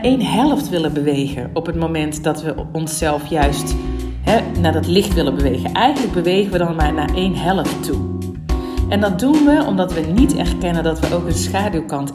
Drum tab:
CC |------------|------------|x-----------|------------|
HH |------------|------------|--x-x-x-x-x-|x-x-x-x-x-x-|
SD |------------|------------|------o-----|------o-----|
FT |------------|------------|------------|------------|
BD |------------|------------|o-o---------|o-o---------|

CC |------------|------------|------------|
HH |x-x-x-x-x-x-|x-x-x-x-x---|x-x-x-x-x-x-|
SD |------o-----|------o---o-|------o-----|
FT |------------|-----------o|------------|
BD |o-o---------|o-o---------|o-o---------|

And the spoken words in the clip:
één helft willen bewegen op het moment dat we onszelf juist hè, naar dat licht willen bewegen. Eigenlijk bewegen we dan maar naar één helft toe. En dat doen we omdat we niet erkennen dat we ook een schaduwkant